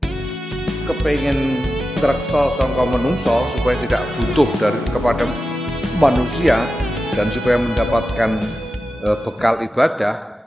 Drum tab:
HH |x-x-x-x-x-x-x-x-|x-x-x-x-x-x-x-x-|x-x-x-x-x-x-x-x-|x-x-x-x---------|
SD |----o-------o---|----o-------o---|----o-------o---|----o---o-------|
T1 |----------------|----------------|----------------|----------oo----|
T2 |----------------|----------------|----------------|------------o---|
FT |----------------|----------------|----------------|--------------oo|
BD |o-----o-o-o-----|o-o---o-o-o---o-|------o-o-o-----|o-o---o-o-------|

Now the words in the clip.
Kepengen ngreksa sangka menungso supaya tidak butuh dari kepada manusia dan supaya mendapatkan e, bekal ibadah